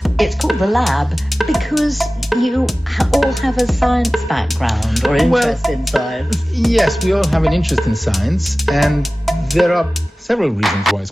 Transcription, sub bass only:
0.05 0.63 C#2 medium
0.74 1.18 D#2 loud
1.19 1.43 C#2 loud
1.42 2.32 G#1 medium
2.55 3.25 D#2 loud
3.23 3.47 B1 medium
3.46 3.67 G#1 medium
3.69 4.26 C#2 medium
4.37 4.81 D#2 loud
4.82 5.06 C#2 loud
5.05 5.95 G#1 medium
6.19 6.63 D#2 loud
6.87 7.32 C#2 medium
7.33 7.90 C#2 loud
8.01 8.45 D#2 loud
8.47 8.71 C#2 loud
8.70 9.59 G#1 medium
9.83 10.06 D#2 loud

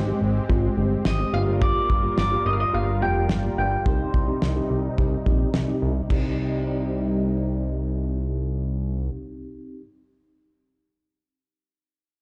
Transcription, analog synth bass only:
0.00 0.13 G#1 loud
0.21 0.41 G#1 medium
0.50 0.69 G#1 loud
0.77 0.97 G1 loud
1.05 1.25 G#1 medium
1.33 1.73 G1 loud
1.90 2.09 G1 medium
2.18 2.37 G1 loud
2.46 2.65 G1 medium
2.74 3.03 G1 loud
3.02 3.31 F1 medium
3.30 3.49 G1 loud
3.58 3.78 G1 loud
3.86 4.05 C2 loud
4.14 4.34 C2 loud
4.42 4.62 C2 loud
4.70 4.90 C2 medium
4.98 5.18 C2 loud
5.26 5.46 A#1 loud
5.54 5.74 C2 loud
5.82 6.02 C2 loud
6.10 9.10 C2 loud

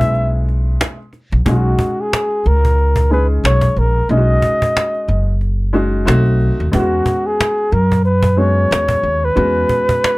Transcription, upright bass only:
0.00 0.76 B1 medium
1.32 1.43 A#1 loud
1.46 1.72 B1 medium
2.46 3.40 C#2 medium
3.44 3.69 B1 medium
3.76 4.02 A#1 medium
4.09 4.35 B1 medium
5.08 6.03 F#1 medium
6.07 6.48 B1 loud
6.60 6.70 D#2 medium
6.74 6.99 E2 medium
7.72 8.67 F#2 medium
8.71 8.97 E2 medium
9.03 9.29 D#2 medium
9.37 9.62 E2 medium

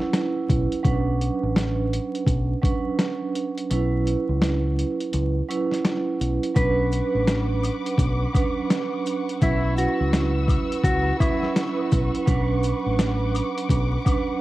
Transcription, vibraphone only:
0.00 0.78 F#3 loud
0.00 0.78 C#4 medium
0.00 0.79 E4 medium
0.00 0.79 B4 loud
0.83 2.52 F#3 loud
0.83 2.52 C#4 medium
0.83 2.53 D4 medium
0.83 2.53 B4 loud
2.62 3.63 F#3 loud
2.62 3.64 C#4 medium
2.62 3.64 D4 medium
2.62 3.65 B4 loud
3.70 5.38 F#3 medium
3.70 5.39 C#4 medium
3.70 5.39 E4 medium
3.70 5.39 B4 loud
5.48 6.49 F#3 loud
5.48 6.50 C#4 medium
5.48 6.50 E4 medium
5.48 6.51 B4 loud
6.54 8.23 F#3 loud
6.54 8.24 C#4 medium
6.54 8.24 D4 medium
6.54 8.24 B4 loud
8.33 9.35 F#3 loud
8.33 9.35 C#4 medium
8.33 9.36 D4 medium
8.33 9.36 B4 loud
9.42 11.10 F#3 loud
9.42 11.10 C#4 medium
9.42 11.11 E4 medium
9.42 11.11 B4 loud
11.20 12.21 F#3 loud
11.20 12.21 C#4 medium
11.20 12.22 E4 loud
11.20 12.22 B4 loud
12.26 13.95 F#3 loud
12.26 13.95 C#4 medium
12.26 13.95 D4 medium
12.26 13.96 B4 loud
14.05 14.41 F#3 medium
14.05 14.41 C#4 medium
14.05 14.41 D4 medium
14.05 14.41 B4 loud

